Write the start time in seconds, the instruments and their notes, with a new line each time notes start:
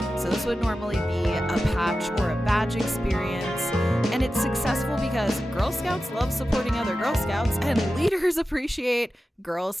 Already playing: fingered electric bass C2, string section C3 A#3 D#4, tine electric piano C4 F#4 A#4 D#5
0.00 closed hi-hat, muted conga
0.31 snare, closed hi-hat, high conga
0.62 kick, closed hi-hat, muted conga
0.92 fingered electric bass F1, string section D#3 A3 F#4, tine electric piano F3 D#4 A4 F#5, kick, closed hi-hat, low conga
1.24 fingered electric bass F#1, tine electric piano F3 D#4 A4 F5, kick, closed hi-hat
1.33 tine electric piano F#5
1.55 snare, closed hi-hat, high conga
1.73 kick
1.86 tine electric piano F3 D#4 A4 F#5, closed hi-hat, high conga
2.17 fingered electric bass A#1, string section C#3 G#3 C#4, tine electric piano A#3 G#4 C5 C#5, kick, closed hi-hat, muted conga
2.49 horn section C#3 F3 G#3 C#4, kick, closed hi-hat, muted conga
2.79 horn section F3 C#4 F4, snare, closed hi-hat, high conga
3.10 horn section C#3 F3 G#3 C#4, kick, closed hi-hat, low conga
3.41 horn section F3 C#4 F4, closed hi-hat
3.72 fingered electric bass F2, tine electric piano A#3 G#4 C5 C#5, closed hi-hat
3.90 fingered electric bass A#2
4.03 snare, closed hi-hat, high conga
4.20 kick
4.35 fingered electric bass B1, tine electric piano A#3 G#4 C5 C#5, closed hi-hat, high conga
4.54 snare
4.66 fingered electric bass C2, string section C#3 A#3 E4, tine electric piano C4 A#4 C#5 D#5, closed hi-hat, muted conga
4.75 tine electric piano E5
4.98 closed hi-hat, muted conga
5.28 snare, closed hi-hat, high conga
5.59 kick, open hi-hat, muted conga
5.90 closed hi-hat, low conga
6.21 fingered electric bass C#2, kick, closed hi-hat
6.52 tine electric piano C#6 G6, snare, closed hi-hat, high conga
6.68 tine electric piano A#5 E6, kick, snare
6.83 tine electric piano G5 C6, closed hi-hat, high conga
6.99 tine electric piano E5 A#5
7.03 snare
7.12 fingered electric bass F1, string section D#3 G#3 F5, tine electric piano F3 D#4 G#4 F5, kick, closed hi-hat, muted conga
7.45 horn section D#3 G#3 C4 D#4, kick, closed hi-hat, muted conga
7.76 horn section F3 G#3 C4 F4, snare, closed hi-hat, high conga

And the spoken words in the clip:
So, this would normally be a patch or a badge experience. And it's successful because Girl Scouts love supporting other Girl Scouts, and leaders appreciate girls